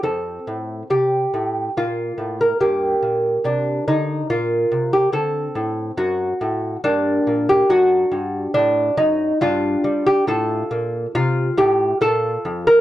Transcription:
<<
  \new Staff \with { instrumentName = "Lute" } { \time 3/4 \key g \minor \tempo 4 = 70 << { a'4 g'4 f'8. bes'16 | g'4 d'8 ees'8 f'8. g'16 | a'4 fis'4 d'8. g'16 | \key f \mixolydian fis'4 d'8 ees'8 f'8. g'16 |
a'4 f'8 g'8 a'8. bes'16 | } \\ { c'2 bes4 | bes2. | c'2 bes4 | d'2 d'4 |
f'2 f'4 | } >> }
  \new Staff \with { instrumentName = "Lute" } { \clef bass \time 3/4 \key g \minor f,8 a,8 c8 a,8 bes,8 a,8 | g,8 bes,8 c8 d8 bes,8 c8 | d8 a,8 fis,8 a,8 g,8 bes,8 | \key f \mixolydian fis,8 g,8 a,8 fis,8 g,8 g8 |
a,8 bes,8 c8 a,8 bes,8 f,8 | }
>>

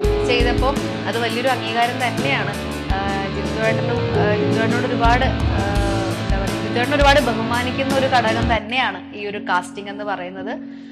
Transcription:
<<
  \new Staff \with { instrumentName = "Overdriven electric guitar" } { \clef bass \time 4/4 \key d \mixolydian \tempo 4 = 84 <a, e a>8 <a, e a>8 <a, e a>8 <a, e a>8 <a, e a>8 <a, e a>8 <a, e a>8 <d a d'>8 | <d a d'>8 <d a d'>8 <d a d'>8 <d a d'>8 <a, e a>8 <a, e a>8 <a, e a>8 <a, e a>8 | <a, e a>8 <a, e a>8 <a, e a>8 <a, e a>8 <a, e a>8 <a, e a>8 <a, e a>8 <a, e a>8 | }
  \new Staff \with { instrumentName = "Bass clarinet" } { \clef bass \time 4/4 \key d \mixolydian a,8 a,8 a,8 r8 a,8 a,8 cis8 d,8 | d,8 d,8 d8 d,8 a,8 a,8 a,8 e,8 | a,8 a,8 a,8 a,8 c8 r8 a,8 a,8 | }
  \new DrumStaff \with { instrumentName = "Drums" } \drummode { \time 4/4 <hh bd>8 <hh bd>16 <hh bd>16 <hh sn>8 hh16 hh16 hh16 sn16 hh16 hh16 <hh sn>8 hh16 hh16 | bd16 sn8 sn16 sn8 toml16 toml16 r16 sn16 sn8 bd16 tomfh16 tomfh16 sn16 | <cymc bd>16 sn16 hh16 bd16 <hh sn>8 hh16 bd16 hh8 hh8 <hh sn>8 sn16 tomfh16 | }
>>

